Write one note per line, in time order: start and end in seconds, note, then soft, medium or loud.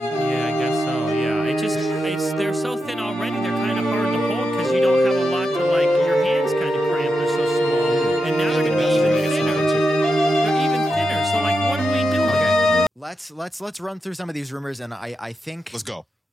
0.00 0.15 G#4 medium
0.00 0.16 G#4 medium
0.00 0.12 F5 medium
0.13 2.59 D#3 soft
0.13 0.95 G4 soft
0.13 1.03 G4 soft
0.13 1.09 F5 medium
1.04 1.52 G4 soft
1.04 2.61 G4 soft
1.04 2.41 D#5 soft
1.50 1.97 G#4 soft
1.95 2.39 A#4 soft
2.37 2.84 G4 soft
2.85 4.66 A#2 soft
2.85 4.66 D4 medium
2.85 3.34 F4 soft
2.85 5.52 D6 soft
3.32 3.75 G4 medium
3.75 4.19 A4 soft
4.18 4.65 A#4 soft
4.63 5.54 C3 soft
4.63 5.56 G4 medium
4.63 5.12 C5 medium
5.10 5.57 D5 medium
5.55 8.21 D3 soft
5.55 5.99 F4 soft
5.55 6.45 C5 medium
5.55 6.02 C6 soft
5.99 6.46 A4 soft
5.99 7.37 A#5 soft
6.45 6.91 G4 soft
6.45 8.22 A#4 medium
6.89 9.14 F4 soft
7.35 8.25 F6 soft
8.25 10.93 D#3 soft
8.25 8.72 A#4 medium
8.25 10.03 D#6 soft
8.70 9.15 C5 medium
9.12 10.90 G4 medium
9.12 9.59 D5 medium
9.57 10.05 D#5 medium
10.02 10.49 F5 medium
10.02 10.93 C6 soft
10.48 10.89 G5 medium
10.90 12.68 G2 medium
10.90 11.35 D#4 medium
10.90 11.78 F5 medium
10.90 11.37 A#5 soft
11.35 11.80 D4 medium
11.35 11.81 D6 soft
11.79 12.26 C4 medium
11.79 12.87 D#5 medium
11.79 12.23 C6 soft
12.24 12.87 A#3 medium
12.24 12.87 A#5 medium
12.69 12.87 F2 medium